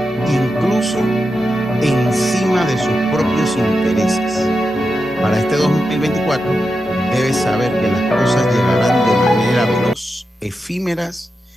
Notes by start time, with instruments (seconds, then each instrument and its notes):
Already playing: grand piano B1 A3 F#4 D5, viola section A3, violin section F#4 D5
0.17 double bass section B1, grand piano F#2, cello section B2, viola section A3, violin section F#4 D5
0.55 double bass section B1, cello section B2, viola section A3, grand piano F#4 D5, violin section F#4 D5
0.93 grand piano B1, double bass section B1, cello section B2, viola section A3, violin section F#4 D5
1.31 double bass section B1, cello section B2, grand piano A3, viola section A3, violin section F#4 D5
1.68 double bass section B1, cello section B2, viola section A3, grand piano F#4 D5, violin section F#4 D5
2.05 double bass section B1, cello section B2, viola section A3, grand piano F#4 D5, violin section F#4 D5
2.42 double bass section B1, grand piano F#2, cello section B2, viola section A3, violin section F#4 D5
2.79 double bass section B1, cello section B2, viola section A3, violin section F#4 D5, grand piano F#4 D5
3.17 double bass section F#1, cello section F#2, grand piano F#2, viola section A3, violin section F#4 C#5
3.56 double bass section F#1, cello section F#2, grand piano A3, viola section A3, violin section F#4 C#5
3.95 double bass section F#1, cello section F#2, viola section A3, grand piano F#4 C#5, violin section F#4 C#5
4.34 double bass section F#1, cello section F#2, viola section A3, grand piano F#4 C#5, violin section F#4 C#5
4.75 double bass section F#1, cello section F#2, grand piano C#3, viola section A3, violin section F#4 C#5
5.16 double bass section F#1, cello section F#2, viola section A3, grand piano F#4 C#5, violin section F#4 C#5
5.58 double bass section F#1, grand piano F#2, cello section F#2, viola section A3, violin section F#4 C#5
6.02 double bass section F#1, cello section F#2, grand piano A3, viola section A3, violin section F#4 C#5
6.44 double bass section F#1, cello section F#2, viola section A3, violin section F#4 C#5, grand piano F#4 C#5
6.86 double bass section F#1, cello section F#2, viola section A3, grand piano F#4 C#5, violin section F#4 C#5
7.28 double bass section F#1, cello section F#2, grand piano C#3, viola section A3, violin section F#4 C#5
7.70 double bass section F#1, cello section F#2, viola section A3, violin section F#4 C#5, grand piano F#4 C#5
8.10 grand piano B1 D5, double bass section B1, cello section B2, viola section A3 F#4, violin section B4
8.30 grand piano F#4
8.49 grand piano D5
8.68 grand piano E5
8.88 grand piano D5 F#5
9.07 grand piano F#4
9.26 grand piano A4 G#5
9.46 grand piano F#4
9.65 grand piano D5
9.83 grand piano A3